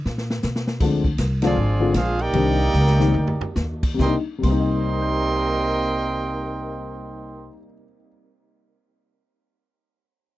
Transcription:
0.05 A#2, snare
0.18 snare
0.30 snare
0.42 B2, snare, hi-hat pedal
0.56 snare
0.67 snare
0.80 D2 D3 F3 G#3 C4 D4, kick, crash
1.04 kick
1.18 C2, kick, snare, hi-hat pedal, ride
1.42 D3 F3 G#3 C4 D4 F4 G#4 D5, snare, ride
1.56 G#1
1.80 D3 F3 G#3 C4 F4
1.93 A#1 G#3 C4 D4 F4 G#4 C5 F5, kick, snare, hi-hat pedal, ride
2.19 A#3 D#4 G4 A#4 D5 G5, ride
2.33 C2 D#3 G3 A#3 C4 D4, kick, ride
2.73 C#2, hi-hat pedal
2.87 snare
2.99 D#3 G3 A#3 C4 D#4, snare
3.14 D2, floor tom
3.27 floor tom
3.41 muted upright bass stroke, floor tom
3.55 D#2, snare, hi-hat pedal
3.83 kick, crash
3.94 C3 G3
3.99 C2 C3 G3 A#3 D4 D#4 A#4 D#5 G5 C6, kick, snare
4.06 D#4
4.38 C3 G3
4.43 C2 C3 G3 A#3 D#4 G4 A#4 D#5 G5 C6, kick, crash
4.47 C4 D#4
4.52 C5
4.60 D#5
4.70 G5
4.79 C6
4.90 D#6
5.02 G6

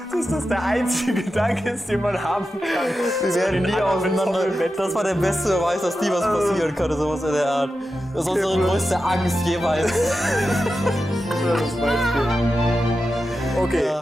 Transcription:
Already playing: B3 D5 G5
0.27 D2 A3
0.54 B3
0.81 C5 D5 F#5
1.08 A3
1.34 G1 G2 B4 D5 G5
1.62 A4
1.89 A#1 A#2 G4
2.43 D5 G5
2.71 D5
2.97 C5 D5 G5
3.35 A#4
3.51 C2 C3 A4
4.05 C5 E5 G5
4.33 G4
4.59 C5 E5 G5
5.14 D2 D3 F4
5.51 A4
5.67 G4 D5 F5
5.96 F4
6.23 A#1 A#2 E4 D5 F5 G5
6.52 D4
6.79 C2 C3 C4
7.36 F5 A5
7.92 C2 C3 E5 G5
8.49 F1 F2 A3 C4 F4 C5 F5
8.63 F3 A3 A4 F5
8.77 A3 C4 F4 C5
8.91 F3 A3 A4 F5
9.04 F1 F2 A3 C4 F4 C5 G5
9.19 F3 A3 A4 F5
9.32 A3 C4 F4 C5 A5
9.47 F3 A3 A4 F5
9.60 F1 F2 A3 C4 F4 C5 G5
9.74 F3 A3 A4 E5 F5
9.87 A3 C4 F4 C5 F5
10.01 F3 A3 A4 D5 F5
10.15 G1 G2 G3 C4 E4 C5 E5
10.28 A#3 E4 G4 A#4
10.42 G3 C4 E4 C5
10.55 A#3 E4 G4 A#4
10.69 G1 G2 G3 C4 E4 C5
10.82 A#3 E4 G4 A#4 C5
10.96 G3 C4 E4 C5 D5
11.09 A#3 E4 G4 A#4
11.23 A1 A2 A3 F4 A4 C5
11.35 C4 F4 A4
11.49 A3 F4 A4 C5
11.59 C4 A4 F5
11.63 F4 A4
11.75 A#1 A#2 A#3 F4 D5 F5
12.16 A5
12.29 G5
12.56 A5
12.71 F5
12.84 G5
12.98 E5
13.11 F5
13.26 D5
13.38 C2 C3 G3 C4 G4 C5 E5

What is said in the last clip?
Dass das der einzige Gedanke ist, den man haben kann. Wir werden nie auseinander. Das war der beste Beweis, dass nie was passieren kann. Sowas in der Art. Das ist unsere größte Angst jeweils. das weiß ich. Okay, ja.